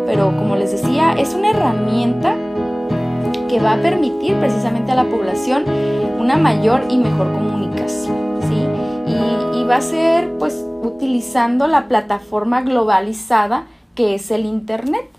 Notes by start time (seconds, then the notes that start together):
Already playing: F#3 B3 D#4 B4
0.13 B2 D#3 F#3 B3 D#4 B4
0.47 F#3 B3 D#4 B4
0.82 B2 E3 G#3 B3 E4 G#4
1.17 G#3 B3 E4 G#4
1.52 B2 E3 G#3 B3 E4 G#4
2.20 G#3 B3 E4 G#4
2.55 G#3 B3 E4 G#4
2.89 B2 E3 G#3 B3 E4 G#4
3.24 G#3 B3 E4 G#4
3.58 C#3 G#3 C#4 E4 G#4
3.93 C#4 E4 G#4
4.28 C#3 G#3 C#4 E4 G#4
4.96 G#3 C#4 E4 G#4
5.31 C#4 E4 G#4
5.66 C#3 G#3 C#4 E4 G#4
6.00 G#3 B3 D#4 G#4
6.34 G#2 D#3 G#3 B3 D#4 G#4
6.68 G#3 B3 D#4 G#4
7.03 G#2 D#3 G#3 B3 D#4 G#4
7.71 G#3 B3 D#4 G#4
8.06 G#3 B3 D#4 G#4
8.40 G#2 D#3 G#3 B3 D#4 G#4
8.75 G#3 B3 D#4 G#4
9.06 E3
9.11 G#3 B3
9.17 E4 G#4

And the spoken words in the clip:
Pero como les decía, es una herramienta que va a permitir precisamente a la población una mayor y mejor comunicación, ¿sí? Y, y va a ser pues utilizando la plataforma globalizada que es el Internet.